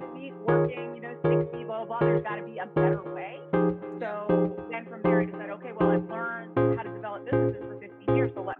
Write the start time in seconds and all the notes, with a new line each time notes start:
0.48 D#3 F4 G#4 A#4 C#5
1.24 D#3 F4 G#4 A#4 C#5
1.47 A#4 C#5
2.01 D#3 F4 G#4 A#4 C#5
2.77 D#3 F4 G#4 A#4 C#5
3.53 F3 D#4 G4 G#4 C5
4.29 F3 D#4 G4 G#4 C5
4.51 G#4 C5
5.05 F3 D#4 G4 G#4 C5
5.80 F3 D#4 G4 G#4 C5
6.57 A#2 C#4 F4 G#4 C5
7.32 A#2 C#4 F4 G#4 C5
7.54 G#4 C5
8.08 A#2 C#4 F4 G#4 C5